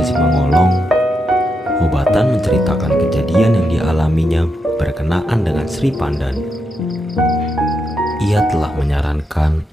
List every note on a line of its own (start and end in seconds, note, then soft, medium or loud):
0.00 2.04 B2 medium
0.00 0.17 D#5 medium
0.15 0.78 B3 soft
0.15 0.54 F5 medium
0.53 1.15 F#4 soft
0.53 0.92 F#5 medium
0.91 1.54 B4 soft
0.91 1.30 D#5 medium
1.29 1.93 F#4 soft
1.29 1.68 F#5 medium
1.66 2.09 D#4 soft
1.66 2.08 F5 medium
2.06 3.33 G#2 soft
2.06 2.50 D#5 medium
2.48 3.20 F#3 soft
2.48 2.92 B4 medium
2.90 3.32 B3 soft
2.90 3.32 G#4 soft
2.90 3.33 C#5 medium
3.34 7.16 A#2 soft
3.34 4.64 C#5 medium
3.81 4.49 A#3 soft
4.23 4.91 F4 soft
4.65 5.35 A#4 soft
4.65 5.93 D5 soft
5.09 5.77 F4 soft
5.52 6.20 A#3 soft
5.94 6.62 F4 soft
6.36 7.04 A#3 soft
6.79 7.20 F3 soft
7.16 8.82 D#2 soft
7.16 7.59 F#5 medium
7.58 8.25 D#3 soft
7.58 7.99 G#5 medium
7.97 8.63 F#4 soft
7.97 8.38 A#5 medium
8.37 8.82 D#4 soft
8.37 8.82 F#5 medium
8.77 8.82 A#4 soft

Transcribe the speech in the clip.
Simangolong, Hobatan menceritakan kejadian yang dialaminya berkenaan dengan Sri Pandan. Ia telah menyarankan